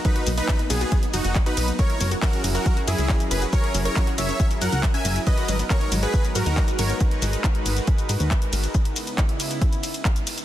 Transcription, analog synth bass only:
X:1
M:4/4
L:1/16
Q:1/4=138
K:G#m
V:1 name="Analog synth bass" clef=bass
z2 B,,, z3 B,,, z3 F,,, F,,, z2 B,,, z | z2 F,,, z3 F,,, z3 F,, C,, z2 F,,, z | z2 F,,, z3 F,,, z3 F,, C,, z2 F,,, z | z2 G,,, z3 G,,, z3 G,, D,, z2 G,,, z |
z2 G,,, z3 G,,, z3 G,, D,, z2 G,,, z | z16 |]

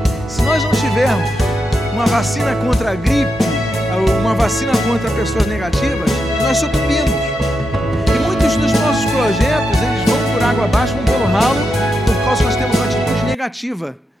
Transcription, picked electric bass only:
X:1
M:4/4
L:1/16
Q:"Swing 16ths" 1/4=90
K:A
V:1 name="Picked electric bass" clef=bass
G,,,2 G,,,2 G,,,2 G,,,2 G,,,2 G,,2 G,,,2 A,,,2- | A,,,2 A,,,2 A,,,2 A,,,2 A,,,2 A,,2 A,,,2 C,,2- | C,,2 C,,2 C,,2 C,,2 C,,2 C,2 C,,2 G,,,2 | A,,,2 z A,,, A,,,2 A,,,2 A,,,2 A,,,2 A,,,2 G,,,2- |
G,,,2 z G,,, G,,,2 G,,,2 G,,,2 G,,,2 G,,,2 A,,,2 |]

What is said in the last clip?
Se nós não tivermos uma vacina contra a gripe, uma vacina contra pessoas negativas, nós sucumbimos. E muitos dos nossos projetos, eles vão por água abaixo, vão pelo ralo, por causa que nós temos uma atitude negativa